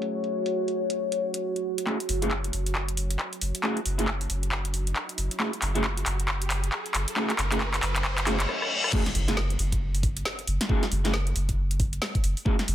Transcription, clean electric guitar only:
0.00 1.85 A3 medium
0.00 1.85 C#4 medium
0.00 1.85 E4 medium
0.00 1.85 F#4 medium
0.00 1.85 G#4 medium
1.86 1.95 A3 medium
1.86 1.95 C#4 medium
1.86 1.95 E4 medium
1.86 1.95 F#4 medium
1.86 1.95 G#4 medium
2.22 2.31 A3 medium
2.22 2.31 C#4 medium
2.22 2.31 E4 medium
2.22 2.31 F#4 medium
2.22 2.31 G#4 loud
3.63 3.77 A3 medium
3.63 3.77 C#4 medium
3.63 3.77 E4 medium
3.63 3.77 F#4 medium
3.63 3.77 G#4 medium
3.98 4.08 A3 medium
3.98 4.08 C#4 medium
3.98 4.08 E4 medium
3.98 4.08 F#4 medium
3.98 4.08 G#4 medium
5.39 5.48 A3 medium
5.39 5.48 C#4 medium
5.39 5.48 E4 medium
5.39 5.48 F#4 medium
5.39 5.48 G#4 medium
5.75 5.84 A3 medium
5.75 5.84 C#4 medium
5.75 5.84 E4 medium
5.75 5.84 F#4 medium
5.75 5.84 G#4 medium
7.16 7.30 A3 medium
7.16 7.30 C#4 medium
7.16 7.30 E4 medium
7.16 7.30 F#4 medium
7.16 7.30 G#4 medium
7.51 7.61 A3 medium
7.51 7.61 C#4 medium
7.51 7.61 E4 medium
7.51 7.61 F#4 medium
7.51 7.61 G#4 medium
8.26 8.35 A3 medium
8.26 8.35 C#4 medium
8.26 8.35 E4 medium
8.26 8.35 F#4 medium
8.26 8.35 G#4 medium
8.92 9.01 A3 medium
8.92 9.01 C#4 medium
8.92 9.01 E4 medium
8.92 9.01 F#4 medium
8.92 9.01 G#4 medium
9.28 9.37 A3 medium
9.28 9.37 C#4 medium
9.28 9.37 E4 medium
9.28 9.37 F#4 medium
9.28 9.37 G#4 medium
10.69 10.83 A3 medium
10.69 10.83 C#4 medium
10.69 10.83 E4 medium
10.69 10.83 F#4 medium
10.69 10.83 G#4 medium
11.04 11.13 A3 medium
11.04 11.14 C#4 medium
11.04 11.14 E4 medium
11.04 11.14 F#4 medium
11.04 11.14 G#4 medium
12.45 12.54 A3 medium
12.45 12.54 C#4 medium
12.45 12.54 E4 medium
12.45 12.54 F#4 medium
12.45 12.54 G#4 medium

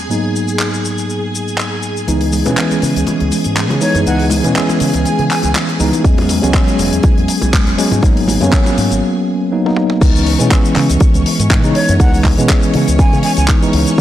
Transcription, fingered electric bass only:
2.08 2.41 C#2 medium
2.46 2.55 B2 medium
2.83 2.93 C#3 medium
2.96 3.05 C#2 medium
3.21 3.30 C#2 medium
3.46 3.70 G#2 medium
3.70 3.79 C#3 medium
3.95 4.04 F#2 medium
4.06 4.40 C#2 medium
4.45 4.54 B2 medium
4.81 4.91 C#3 loud
4.94 5.03 C#2 medium
5.19 5.28 C#3 loud
5.44 5.53 C#2 medium
5.80 5.90 C#2 medium
6.05 6.38 E2 medium
6.43 6.52 C#2 medium
6.79 6.89 E1 loud
6.93 7.01 E2 medium
7.04 muted fingered electric bass stroke soft
7.17 7.26 E2 medium
7.42 7.67 B1 medium
7.67 7.76 E1 loud
7.92 8.01 G#2 medium
8.03 8.36 G#1 medium
8.41 8.50 F#2 medium
8.78 8.88 G#2 loud
8.91 9.00 G#1 medium
10.02 10.35 C#2 medium
10.40 10.49 B2 medium
10.77 10.87 C#3 loud
10.90 10.98 C#2 medium
11.15 11.23 C#2 medium
11.39 11.64 G#2 medium
11.64 11.73 C#3 loud
11.89 11.98 F#2 medium
12.00 12.33 C#2 loud
12.38 12.47 B2 medium
12.75 12.85 C#3 loud
12.88 12.97 C#2 medium
13.13 13.21 C#3 loud
13.37 13.46 C#2 medium
13.74 13.84 C#2 loud

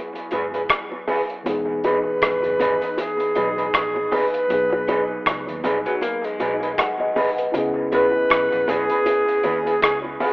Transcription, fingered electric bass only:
0.33 0.66 G#1 medium
1.48 2.14 E1 loud
2.23 2.42 G#1 medium
2.46 2.59 F#1 medium
2.62 2.81 G#1 medium
3.38 3.71 B1 loud
3.75 4.08 A#1 medium
4.52 5.18 B1 loud
5.27 5.46 C#2 medium
5.50 5.63 D#2 medium
5.66 5.85 A#1 medium
6.41 6.75 B1 medium
7.55 8.22 C#2 loud
8.31 8.50 B1 medium
8.54 8.67 A#1 medium
8.69 8.88 B1 medium
9.45 9.79 D#2 medium
9.83 10.17 C#2 medium

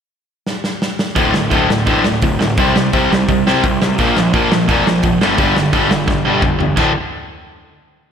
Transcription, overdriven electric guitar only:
1.15 1.32 D2 medium
1.15 1.33 A2 medium
1.15 1.33 D3 medium
1.34 1.49 D2 medium
1.34 1.49 A2 medium
1.50 1.67 D2 loud
1.50 1.68 A2 loud
1.50 1.68 D3 medium
1.68 1.85 D2 medium
1.68 1.85 A2 medium
1.86 2.03 D2 loud
1.86 2.03 A2 medium
1.86 2.04 D3 loud
2.05 2.20 D2 medium
2.05 2.21 A2 medium
2.23 2.38 D2 medium
2.23 2.39 A2 medium
2.39 2.55 D2 medium
2.39 2.56 A2 medium
2.58 2.74 C3 medium
2.58 2.75 G3 medium
2.58 2.75 C4 loud
2.76 2.92 C3 medium
2.76 2.92 G3 medium
2.93 3.10 C3 medium
2.93 3.10 G3 loud
2.93 3.10 C4 loud
3.12 3.27 C3 medium
3.12 3.27 G3 medium
3.29 3.44 C3 medium
3.29 3.45 G3 medium
3.47 3.63 C3 medium
3.47 3.63 G3 medium
3.47 3.63 C4 medium
3.64 3.80 C3 medium
3.64 3.80 G3 medium
3.82 3.97 C3 medium
3.82 3.97 G3 medium
3.99 4.15 A#2 medium
3.99 4.15 F3 loud
3.99 4.16 A#3 medium
4.16 4.32 A#2 medium
4.16 4.32 F3 medium
4.33 4.50 A#2 medium
4.33 4.50 F3 loud
4.33 4.50 A#3 loud
4.52 4.67 A#2 medium
4.52 4.67 F3 medium
4.68 4.85 A#2 medium
4.68 4.84 F3 medium
4.68 4.85 A#3 loud
4.86 5.02 A#2 medium
4.86 5.02 F3 medium
5.03 5.19 A#2 medium
5.03 5.19 F3 medium
5.21 5.37 G2 medium
5.21 5.37 D3 loud
5.21 5.37 G3 medium
5.38 5.54 G2 medium
5.38 5.55 D3 medium
5.38 5.55 G3 loud
5.55 5.71 G2 medium
5.55 5.71 D3 medium
5.73 5.89 G2 medium
5.73 5.90 D3 loud
5.73 5.90 G3 medium
5.90 6.06 G2 medium
5.90 6.06 D3 medium
6.07 6.23 G2 medium
6.07 6.23 D3 medium
6.25 6.41 G2 medium
6.25 6.42 D3 medium
6.25 6.42 G3 loud
6.42 6.57 G2 medium
6.42 6.58 D3 medium
6.59 6.75 G2 medium
6.59 6.75 D3 medium
6.76 6.90 D2 medium
6.76 6.91 A2 loud
6.76 6.91 D3 medium

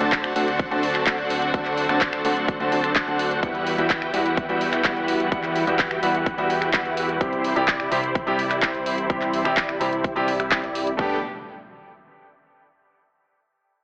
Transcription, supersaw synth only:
0.00 0.33 D4 medium
0.00 0.33 F#4 medium
0.00 0.33 A4 medium
0.00 0.33 C5 medium
0.00 0.33 A5 loud
0.36 0.68 D4 medium
0.36 0.68 F#4 medium
0.36 0.68 A4 medium
0.36 0.68 C5 medium
0.36 0.68 F#5 medium
0.71 1.04 D4 medium
0.71 1.04 F#4 medium
0.71 1.04 A4 medium
0.71 1.04 C5 medium
0.71 1.04 A5 medium
1.07 1.51 D4 medium
1.07 1.51 F#4 medium
1.07 1.51 C5 medium
1.07 1.51 F#5 loud
1.54 1.87 D4 medium
1.54 1.87 F#4 medium
1.54 1.87 A4 medium
1.54 1.87 C5 medium
1.54 1.87 F#5 medium
1.89 2.22 D4 loud
1.89 2.22 F#4 medium
1.89 2.22 A4 medium
1.89 2.22 C5 medium
1.89 2.22 A5 loud
2.25 2.57 D4 medium
2.25 2.57 F#4 medium
2.25 2.57 A4 medium
2.25 2.57 C5 medium
2.25 2.57 F#5 medium
2.60 2.93 D4 medium
2.60 2.93 F#4 medium
2.60 2.93 A4 medium
2.60 2.93 C5 medium
2.60 2.93 A5 medium
2.96 3.40 D4 medium
2.96 3.40 F#4 medium
2.96 3.40 C5 medium
2.96 3.40 F#5 loud
3.43 3.75 E4 medium
3.43 3.75 G4 medium
3.43 3.75 B4 medium
3.78 4.11 E4 medium
3.78 4.11 F#4 medium
3.78 4.11 G4 medium
3.78 4.11 B4 medium
3.78 4.11 G5 loud
4.14 4.46 E4 medium
4.14 4.46 F#4 medium
4.14 4.46 G4 medium
4.14 4.46 B4 medium
4.14 4.46 F#5 medium
4.49 4.82 E4 medium
4.49 4.82 F#4 medium
4.49 4.82 G4 medium
4.49 4.82 B4 medium
4.49 4.82 G5 medium
5.32 5.64 E4 medium
5.32 5.64 F#4 medium
5.32 5.64 G4 medium
5.32 5.64 B4 medium
5.67 6.00 E4 medium
5.67 6.00 F#4 medium
5.67 6.00 G4 medium
5.67 6.00 B4 medium
5.67 6.00 G5 loud
6.03 6.35 E4 medium
6.03 6.35 F#4 medium
6.03 6.35 G4 medium
6.03 6.35 B4 medium
6.03 6.35 F#5 medium
6.38 6.71 E4 medium
6.38 6.71 F#4 medium
6.38 6.71 G4 medium
6.38 6.71 B4 medium
6.38 6.71 G5 medium
6.74 7.18 E4 medium
6.74 7.18 F#4 medium
6.74 7.18 B4 medium
6.74 7.18 F#5 loud
7.21 7.53 E4 medium
7.21 7.53 G4 medium
7.21 7.53 C5 loud
7.56 7.89 E4 medium
7.56 7.89 G4 medium
7.56 7.89 D5 loud
7.92 8.24 E4 medium
7.92 8.24 G4 medium
7.92 8.24 C5 loud
8.27 8.60 E4 medium
8.27 8.60 G4 medium
8.27 8.60 D5 medium
8.63 9.07 E4 medium
8.63 9.07 G4 medium
8.63 9.07 C5 loud
9.10 9.42 E4 medium
9.10 9.42 G4 medium
9.10 9.42 C5 loud
9.45 9.78 E4 medium
9.45 9.78 G4 medium
9.45 9.78 D5 loud
9.81 10.13 E4 medium
9.81 10.13 G4 medium
9.81 10.13 C5 medium
10.16 10.26 E4 medium
10.16 10.26 G4 medium
10.16 10.26 D5 medium
10.28 10.38 E4 medium
10.28 10.38 G4 medium
10.28 10.38 D5 medium
10.40 10.61 E4 medium
10.40 10.61 G4 medium
10.40 10.61 E5 loud
10.63 10.90 E4 medium
10.63 10.90 G4 medium
10.63 10.90 D5 loud
10.99 11.16 D4 medium
10.99 11.16 G4 medium
10.99 11.16 A4 medium
10.99 11.16 B4 medium
10.99 11.16 G5 loud

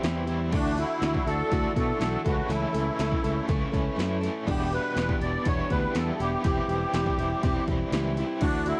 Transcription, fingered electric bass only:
0.03 0.53 E2 medium
0.53 0.82 D2 loud
1.02 1.17 D2 loud
1.26 1.41 D2 medium
1.52 1.67 D2 loud
1.76 1.91 B2 medium
2.00 2.15 B1 loud
2.26 2.40 C#2 medium
2.49 2.64 C#2 loud
2.74 2.89 C#2 medium
2.99 3.14 C#2 medium
3.24 3.39 C#2 medium
3.49 3.64 C#2 loud
3.73 3.88 C#2 medium
3.98 4.28 F#2 medium
4.47 4.77 E1 loud
4.96 5.11 E1 medium
5.21 5.36 E1 medium
5.46 5.61 E1 loud
5.71 5.85 D2 medium
5.95 6.10 E2 medium
6.20 6.35 E1 medium
6.45 6.59 E1 loud
6.68 6.83 E1 medium
6.94 7.09 E1 medium
7.18 7.33 E1 medium
7.43 7.58 E1 loud
7.68 7.82 E1 medium
7.92 8.22 C#2 medium
8.41 8.71 D2 loud

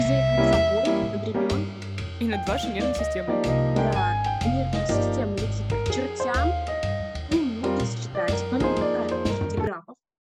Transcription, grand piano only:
0.37 0.52 G3 medium
0.37 0.52 A#3 medium
0.37 0.52 C#4 medium
0.37 0.52 E4 medium
0.86 1.00 G3 medium
0.86 1.00 A#3 medium
0.86 1.00 C#4 medium
0.86 1.00 E4 medium
1.34 1.49 G3 medium
1.34 1.49 A#3 medium
1.34 1.49 C#4 medium
1.34 1.49 G4 medium
2.32 2.47 G5 medium
2.50 2.80 F5 medium
2.81 2.96 D5 medium
2.99 3.28 D#5 medium
3.28 3.73 F3 medium
3.28 3.73 A#3 medium
3.28 3.73 D#4 medium
3.28 3.73 G4 medium
3.28 3.44 D5 medium
3.48 3.77 D#5 medium
3.76 3.90 G#3 medium
3.76 3.90 D4 medium
3.76 3.91 G4 medium
3.76 3.91 A#4 medium
3.76 3.93 G5 medium
3.96 4.25 G#5 loud
4.26 4.41 G5 medium
4.44 4.73 F5 medium
4.75 4.89 D#5 medium
4.89 5.18 F3 medium
4.89 5.18 A#3 medium
4.89 5.18 D#4 medium
4.89 5.18 G4 medium
4.89 5.67 D5 medium
5.72 5.86 A#4 medium
5.90 6.19 G#4 medium
6.20 6.35 C5 medium
6.37 6.67 F5 medium
6.68 7.13 D#5 medium
7.63 7.78 G3 medium
7.63 7.78 C4 medium
7.63 7.78 F4 medium
7.63 7.79 A#4 medium
8.15 8.29 D5 medium
8.32 8.62 A#4 medium
8.60 9.22 F3 medium
8.60 9.22 A#3 medium
8.60 9.22 D#4 medium
8.60 9.22 G#4 medium
8.60 8.78 C5 medium
8.81 9.10 D5 medium
9.11 9.26 C5 medium
9.30 9.59 A#4 medium
9.60 9.67 A4 medium

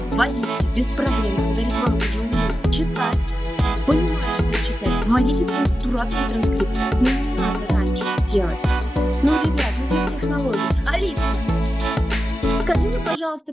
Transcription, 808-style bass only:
0.00 0.13 F#1 medium
0.11 0.36 A1 loud
0.60 0.96 G#1 medium
1.06 1.31 A1 medium
1.38 1.76 A1 loud
1.86 2.23 A1 loud
2.33 2.57 E1 medium
2.64 2.89 E1 loud
3.13 3.49 F#1 medium
3.59 3.84 G#1 loud
3.91 4.28 G#1 loud
4.39 4.75 G#1 medium
4.86 5.10 E1 loud
5.17 5.42 F#1 loud
5.65 6.13 E1 medium
6.12 6.36 F#1 loud
6.43 6.81 F#1 loud
6.92 7.39 F#1 medium
7.38 7.63 E1 medium
7.70 7.94 B1 loud
8.18 8.54 A1 medium
8.64 8.89 B1 medium
8.96 9.34 B1 loud
9.44 9.92 B1 loud
9.91 10.24 F#1 loud
10.22 10.47 A1 loud
10.70 11.07 G#1 medium
11.17 11.42 A1 medium
11.48 11.86 A1 loud
11.97 12.33 A1 loud
12.43 12.68 E1 medium
12.75 13.00 E1 loud

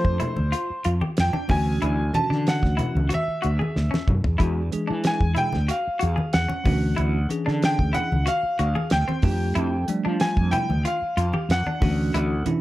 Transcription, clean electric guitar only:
0.20 0.37 E4 medium
0.52 0.69 F4 medium
0.85 0.94 F4 medium
1.01 1.18 G4 medium
1.33 1.50 D4 medium
1.82 1.99 E4 medium
2.30 2.47 D4 medium
2.77 2.94 E4 medium
3.09 3.27 F#4 medium
3.42 3.51 F#4 medium
3.59 3.76 G#4 medium
3.91 4.08 C#4 medium
4.38 4.56 E4 medium
4.87 5.05 D4 medium
5.35 5.52 E4 medium
5.68 5.86 F#4 medium
5.99 6.09 F#4 medium
6.16 6.33 G#4 medium
6.48 6.66 C#4 medium
6.96 7.14 E4 medium
7.46 7.63 D4 medium
7.93 8.10 E4 medium
8.26 8.43 F#4 medium
8.59 8.68 F#4 medium
8.75 8.92 G#4 medium
9.08 9.25 C4 medium
9.55 9.72 E4 medium
10.05 10.22 D4 medium
10.53 10.70 E4 medium
10.85 11.02 F4 medium
11.17 11.26 F4 medium
11.34 11.51 G4 medium
11.67 11.83 D4 medium
12.14 12.31 E4 medium

